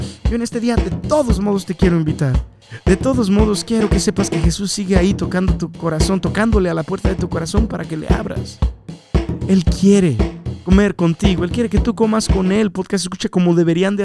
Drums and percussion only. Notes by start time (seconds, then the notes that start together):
0.25 kick, closed hi-hat
0.52 open hi-hat, muted conga
0.77 kick, snare, closed hi-hat, muted conga
0.91 high conga, low conga
1.04 open hi-hat, muted conga, low conga
1.29 kick, closed hi-hat, high conga
1.56 open hi-hat, muted conga
1.82 kick, snare, closed hi-hat, muted conga, high conga
2.08 open hi-hat, muted conga, low conga
2.34 kick, closed hi-hat
2.62 open hi-hat
2.87 kick, snare, closed hi-hat, muted conga
3.01 high conga, low conga
3.13 open hi-hat, high conga, low conga
3.39 kick, snare, muted conga, high conga
3.53 snare
3.80 snare
3.91 kick, snare, high conga
4.18 snare, low conga
4.32 snare
4.44 kick, closed hi-hat, muted conga
4.71 open hi-hat
4.96 kick, snare, closed hi-hat, muted conga
5.11 high conga, low conga
5.21 open hi-hat, high conga, low conga
5.47 kick, closed hi-hat, muted conga, high conga
5.74 open hi-hat, muted conga
6.00 kick, snare, closed hi-hat, high conga
6.26 open hi-hat, muted conga, low conga
6.52 kick, closed hi-hat
6.79 open hi-hat
7.05 kick, snare, closed hi-hat, muted conga
7.19 high conga, low conga
7.31 open hi-hat, muted conga, high conga, low conga
7.56 kick, closed hi-hat, muted conga, high conga
7.83 open hi-hat, muted conga
8.10 kick, snare, closed hi-hat, muted conga, high conga
8.36 open hi-hat, muted conga, low conga
8.62 kick, closed hi-hat
8.89 open hi-hat, muted conga
9.15 kick, snare, closed hi-hat, muted conga
9.29 high conga, low conga
9.41 open hi-hat, muted conga, high conga, low conga
9.66 kick, closed hi-hat, muted conga, high conga
9.93 open hi-hat, muted conga
10.19 kick, snare, closed hi-hat, muted conga, high conga
10.45 open hi-hat, low conga
10.72 kick, closed hi-hat
10.99 open hi-hat, muted conga
11.24 kick, snare, closed hi-hat, muted conga
11.38 high conga, low conga
11.51 open hi-hat, high conga, low conga
11.76 kick, closed hi-hat, muted conga, high conga
12.03 open hi-hat, muted conga
12.29 kick, snare, muted conga, high conga
12.44 snare